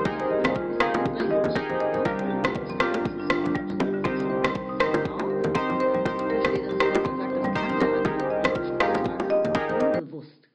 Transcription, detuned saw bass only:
X:1
M:4/4
L:1/16
Q:"Swing 16ths" 1/4=120
K:Cm
V:1 name="Detuned saw bass" clef=bass
C,,6 G,,,4- G,,, E,, z4 | C,,6 G,,,4 G,,,6 | C,,6 G,,,4- G,,, E,, z4 | C,,6 G,,,4 G,,,6 |
C,,6 G,,,4- G,,, E,, z4 |]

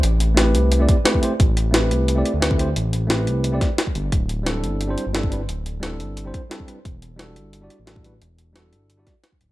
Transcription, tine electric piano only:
X:1
M:4/4
L:1/16
Q:1/4=176
K:Ador
V:1 name="Tine electric piano"
z4 [A,CEGB]4- [A,CEGB] [A,CEGd]2 z [A,CEGB]2 [A,CEGc] z | z4 [A,CEGB]4- [A,CEGB] [A,CEGd]2 z [A,CEGB]2 [A,CEGc] z | z4 [A,CEGB]4- [A,CEGB] [A,CEGd]2 z4 z | z4 [G,CDEA]4- [G,CDEA] [G,CDEc]2 z [G,CDEA]2 [G,CDEB] z |
z4 [G,CDEA]4- [G,CDEA] [G,CDEc]2 z [G,CDEA]2 [G,CDEB] z | z4 [G,DEFA]4- [G,DEFA] [G,DEFd]2 z [G,DEFA]2 [G,DEFB] z | z4 [G,DEFA]4- [G,DEFA] [G,DEFd]2 z4 z |]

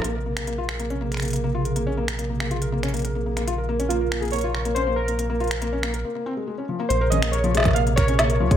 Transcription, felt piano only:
X:1
M:4/4
L:1/16
Q:1/4=140
K:Bbm
V:1 name="Felt piano"
B, B B, B, B, F B B, D B, B B, B, B, F B | B, D B, B B, B, B, F B B, D B, B B, B, B, | F B B, D B, B B, B, B, F B B, D B, B B, | B, B, F B B, D B, B B, B, C A, A, D F, B, |
B, B D B, B F, A, B B, B, B D B, B F, A, |]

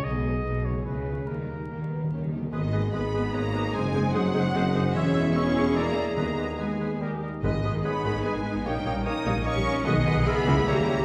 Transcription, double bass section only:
X:1
M:3/4
L:1/16
Q:1/4=147
K:G#m
V:1 name="Double bass section" clef=bass
B,,,4 B,,,4 C,,4 | D,,4 D,,4 D,,4 | G,,,4 G,,,4 G,,,4 | F,,4 F,,4 F,,4 |
E,,12 | D,,8- D,,2 z2 | G,,, G,,, G,,, G,,, z2 G,,, G,,, z G,,, z G,,, | A,,, A,,, A,,, A,,, z2 A,,, A,,, z A,,, z A,,, |
B,,, B,,, B,,, B,,, z2 C,, C,, z D,, z D,, |]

